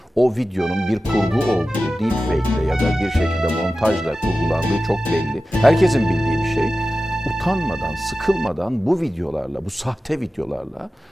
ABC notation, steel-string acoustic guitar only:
X:1
M:3/4
L:1/16
Q:"Swing" 1/4=167
K:Am
V:1 name="Steel-string acoustic guitar"
z12 | [E,G,CEA]2 z2 [E,G,CEA] z3 [E,G,CEA] z3 | [B,,^F,A,^D^F]2 z2 [B,,F,A,DF] z3 [B,,F,A,DF] z3 | [E,B,D^G]2 z2 [E,B,DG] z3 [E,B,DG] z3 |
[E,G,CEA]2 z2 [E,G,CEA] z3 [E,G,CEA] z3 | [A,,E,G,CEA]12- | [A,,E,G,CEA]12 |]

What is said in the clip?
o videonun bir kurgu olduğu, deepfake ile ya da bir şekilde montajla kurgulandığı çok belli. Herkesin bildiği bir şey utanmadan, sıkılmadan bu videolarla, bu sahte videolarla